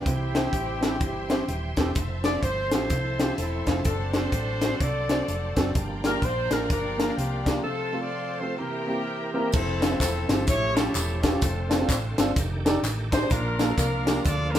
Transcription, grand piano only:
0.06 C3
0.34 C4 E4 G4 C5
0.81 C4 E4 G4 A4
1.30 C4 E4 G4 C5
1.78 C4 E4 G4 A4
2.24 C4 E4 F4 A4
2.72 C4 E4 F4 G4
3.19 C4 E4 F4 G4
3.66 C4 E4 F4 A4
4.14 C4 D4 F#4 A4
4.61 C4 D4 F#4 C5
5.09 C4 D4 F#4 C5
5.57 C4 D4 F#4 A4
5.75 G2
6.04 A#3 D4 F4 G4
6.51 A#3 D4 F4 A4
6.98 A#3 D4 F4 A#4
7.45 A#3 D4 F4 G4
7.64 C3
7.92 A3 C4 F4 A4
8.41 A3 C4 F4 A4
8.60 C3
8.87 A#3 C4 E4 G4
9.34 A#3 C4 E4 A#4
9.80 C4 E4 F4 A4
9.90 C4 E4 F4 C5
10.28 C4 E4 F4 G4
10.47 A2
10.75 C#4 F4 G4 A4
11.23 C#4 F4 G4 A4
11.31 C#4 F4 G4 A4
11.69 C4 D4 F4 A4
11.79 C4 D4 F4 A4
12.18 C4 D4 F4 A4
12.65 D4 D#4 G4 A4
13.12 D4 D#4 G4 C5
13.22 D4 D#4 G4 C5
13.32 A#2
13.60 A#3 D4 F4 A4
13.68 A#3 D4 F4 A4
14.05 A#3 D4 F4 G4
14.54 A#3 D4 F4 A4

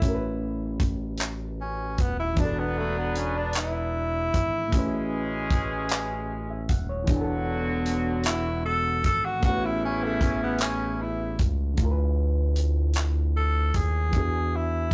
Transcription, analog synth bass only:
0.03 A1
1.99 D#1
2.38 E1
4.35 G#1
4.73 A1
6.70 D#1
7.08 E1
9.05 G#1
9.44 A1
11.40 C#2
11.79 D2
13.75 D#2
14.14 E2

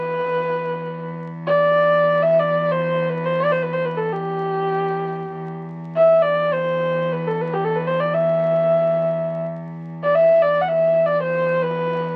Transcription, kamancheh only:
Already playing: B4
1.47 D5
2.22 E5
2.39 D5
2.72 C5
3.09 B4
3.25 C5
3.40 D5
3.52 C5
3.63 B4
3.73 C5
3.85 B4
3.97 A4
4.12 G4
5.97 E5
6.22 D5
6.53 C5
7.12 B4
7.27 A4
7.41 B4
7.53 G4
7.64 A4
7.76 B4
7.87 C5
8.00 D5
8.14 E5
10.03 D5
10.15 E5
10.42 D5
10.62 F#5
10.69 E5
11.06 D5
11.23 C5
11.63 B4

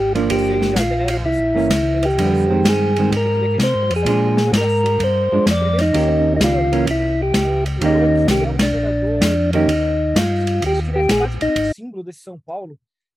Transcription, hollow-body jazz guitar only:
0.15 F3 A#3 D4
1.55 E3 A#3 C#4
2.19 D3 G3 B3
2.50 D#3 G#3 C4
2.98 D#3 G#3 C4
4.06 F3 G#3 D4
5.32 F3 G#3 D4
5.94 D#3 A#3 C#4 G4
6.72 E3 A#3 C#4
7.81 D#3 A#3 C#4 G4
9.54 D#3 A#3 C#4 G4

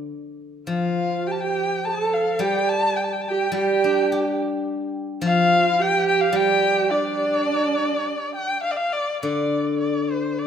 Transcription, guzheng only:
0.67 F3
2.39 G3
3.52 G3
3.84 D4
4.12 G4
5.21 F3
6.33 G3
9.23 D3

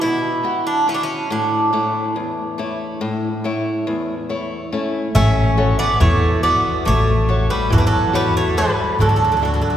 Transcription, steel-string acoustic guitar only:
Already playing: E4 F#4 G4
0.03 B2
0.43 E4 F#4 G4
0.87 E4 F#4 G4
1.30 A2
1.73 A3 E4 C#5
2.16 E2
2.58 A3 E4 C#5
3.01 A2
3.44 A3 E4 C#5
3.87 E2
4.29 A3 E4 C#5
4.72 A3 C#4 E4
5.15 A3
5.57 F#4 A4 C#5
6.00 E3
6.43 F#4 A4 E5
6.86 A3
7.28 F#4 A4 C#5
7.70 E3
8.13 F#4 A4 C#5
8.57 F#4 A4 C#5
9.00 D3
9.43 D4 F#4 A4

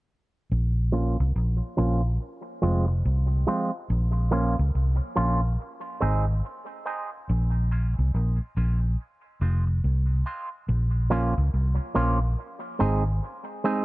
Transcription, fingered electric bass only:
0.52 A#1
1.20 C2
1.36 A#1
1.78 A#1
2.63 F1
3.05 C2
3.90 A#1
4.59 C#2
4.75 C2
5.17 A#1
6.02 G#1
7.30 A#1
7.99 C2
8.14 A#1
8.57 A#1
9.41 F1
9.84 C2
10.69 A#1
11.38 C#2
11.54 C2
11.96 A#1
12.81 G#1

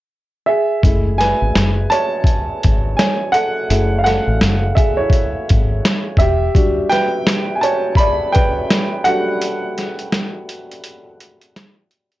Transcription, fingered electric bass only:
0.84 F#1
1.42 G#1
1.56 F#1
2.65 G#1
3.70 F#1
4.27 A1
4.41 F#1
5.51 G#1
6.17 E1

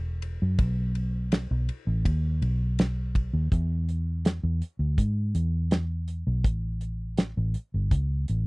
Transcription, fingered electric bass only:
Already playing: E1
0.42 F#2
0.59 B1
1.51 B1
1.87 A1
2.05 D#2
2.42 B1
3.33 D#2
3.52 E2
4.43 E2
4.79 D2
4.98 G#2
5.35 E2
6.27 B1
6.45 A1
7.37 A1
7.74 G1
7.91 C#2
8.29 A1

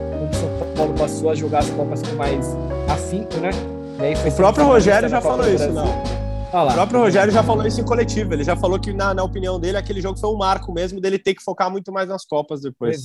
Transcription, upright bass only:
Already playing: D#2
0.32 G2
0.53 D#2
0.75 C#2
0.96 G#2
1.60 A#2
2.24 C#2
2.87 E2
3.30 muted upright bass stroke
3.50 D#2
4.14 C#2
4.78 G#1
5.41 F#1
6.04 G#1
6.49 muted upright bass stroke
6.68 A#1
7.31 G#1

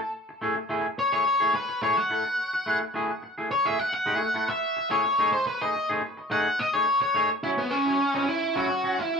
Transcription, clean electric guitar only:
0.01 muted clean electric guitar stroke
0.29 muted clean electric guitar stroke
0.42 A3 E4 G#4
0.56 muted clean electric guitar stroke
0.69 A3 E4 G#4
0.98 muted clean electric guitar stroke
1.12 A3 E4 G#4
1.25 muted clean electric guitar stroke
1.40 A3 E4 G#4
1.54 muted clean electric guitar stroke
1.69 muted clean electric guitar stroke
1.82 A3 E4 G#4
1.97 muted clean electric guitar stroke
2.10 A3 E4 A4
2.25 muted clean electric guitar stroke
2.53 muted clean electric guitar stroke
2.66 A3 E4 G#4
2.82 muted clean electric guitar stroke
2.94 A3 E4 G#4
3.23 muted clean electric guitar stroke
3.38 A3 E4 G#4
3.50 muted clean electric guitar stroke
3.65 A3 E4 G#4
3.79 muted clean electric guitar stroke
3.93 muted clean electric guitar stroke
4.06 A3 E4 G#4
4.21 muted clean electric guitar stroke
4.34 A3 E4 A4
4.49 muted clean electric guitar stroke
4.77 muted clean electric guitar stroke
4.90 A3 E4 G#4
5.06 muted clean electric guitar stroke
5.19 A3 D#4 G#4
5.47 muted clean electric guitar stroke
5.61 A3 D#4 G#4
5.75 muted clean electric guitar stroke
5.90 A3 D#4 G#4
6.03 muted clean electric guitar stroke
6.17 muted clean electric guitar stroke
6.30 A3 D#4 G#4
6.59 muted clean electric guitar stroke
6.74 A3 D#4 G#4
7.02 muted clean electric guitar stroke
7.15 A3 D#4 G#4
7.30 muted clean electric guitar stroke
7.43 F#3 C#4 E4
7.72 muted clean electric guitar stroke
7.86 F#3 C#4 E4
7.99 muted clean electric guitar stroke
8.15 F#3 C#4 E4
8.27 muted clean electric guitar stroke
8.42 muted clean electric guitar stroke
8.55 F#3 C#4 E4
8.70 muted clean electric guitar stroke
8.84 F#3 C#4 F#4
8.98 muted clean electric guitar stroke

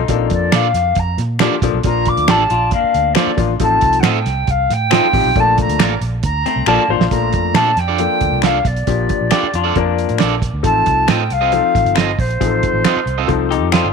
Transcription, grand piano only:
0.09 F3 A#3 D4 A4
1.41 F3 A#3 D4 G4
1.63 F3 A#3 D4 A4
1.84 F3 A#3 D4 F4
3.15 F3 A#3 D4 C5
3.37 F3 A#3 D4 F4
3.60 F3 C4 D#4 A4
4.92 F3 C4 D#4 F4
5.13 F3 C4 D#4 G4
5.36 F3 A3 A#3 D4
6.67 F3 A#3 D4 A4
6.90 F3 A#3 D4 C5
7.12 F3 A3 A#3 D4
7.99 F3 A#3 D4 A4
8.87 F3 A#3 D4 G4
9.77 F3 A#3 D4 A#4
10.63 F3 C4 D#4 A4
11.52 F3 C4 D#4 A4
12.40 F3 C4 D#4 G#4
12.46 A4
13.28 F3 C4 D#4 A4

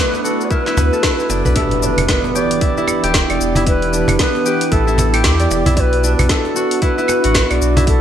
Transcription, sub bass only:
0.77 D2
1.30 F#1
1.45 B1
1.98 E1
3.04 D1
3.30 E1
3.40 E1
4.09 E1
4.72 A1
5.24 E2
5.51 E1
5.67 B1
6.19 B1
7.25 A1
7.51 B1
7.61 B1

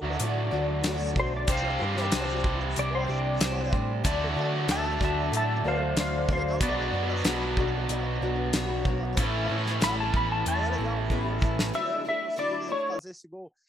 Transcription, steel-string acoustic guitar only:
Already playing: A3 D4 F#4 D5
0.19 A3 D4 F#4 D5
0.51 A3 D4 F#4 D5
0.83 D3 E3 A3 D4 F#4 D5
1.15 A3 D4 F#4 D5
1.47 C4 D4 G4 C5
1.79 D4 G4 C5
2.12 C4 D4 G4 C5
2.43 D4 G4 C5
2.75 C4 D4 G4 C5
3.07 D4 G4 C5
3.39 C4 D4 G4 C5
3.72 D4 G4 C5
4.04 D3 E3 A3 D4 F#4 D5
4.35 A3 D4 F#4 D5
4.68 D3 E3 A3 D4 F#4 D5
5.00 A3 D4 F#4 D5
5.32 A3 D4 F#4 D5
5.64 A3 D4 F#4 D5
5.96 D3 E3 A3 D4 F#4 D5
6.29 A3 D4 F#4 D5
6.61 B2 F#3 B3 D4 F#4
6.93 B3 D4 F#4
7.24 B2 F#3 B3 D4 F#4
7.58 B3 D4 F#4
7.88 B3 D4 F#4
8.22 B3 D4 F#4
8.53 B2 F#3 B3 D4 F#4 C#5
8.85 B3 D4 F#4 C#5
9.17 A2 A3 B3 C#4 E4
9.50 B3 C#4
9.80 A2 A3 B3 C#4 E4
10.12 B3 C#4 E4
10.45 A3 B3 C#4 E4
10.78 B3 C#4 E4
11.10 A2 A3 B3 C#4 E4
11.41 B3 C#4 E4
11.73 D3 F#3 A3 D4 E4
12.05 A3 D4 E4
12.36 D3 F#3 A3 D4 E4
12.68 A3 D4 E4

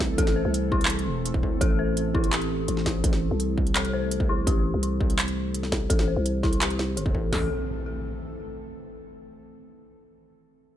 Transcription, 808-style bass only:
Already playing: C2
0.18 A1
0.45 C2
1.07 E1
1.43 D2
1.61 A1
2.68 A1
3.04 A1
3.31 C2
4.47 A1
4.74 C2
5.90 A1
6.17 C2
6.97 G1
7.15 A1
7.33 A1

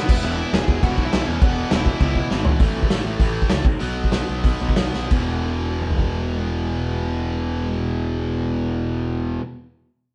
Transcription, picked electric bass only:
0.09 E1
0.23 E1
0.53 E1
0.68 E1
0.83 E1
0.98 B1
1.13 B1
1.28 E2
1.42 E1
1.72 E1
2.00 C#2
2.31 G#1
2.60 A1
2.76 A1
2.90 A1
3.05 A1
3.20 A1
3.50 C#2
3.65 B1
3.82 B1
4.13 B1
4.29 B1
4.44 B1
4.61 B1
4.78 B1
4.95 B1
5.11 E1

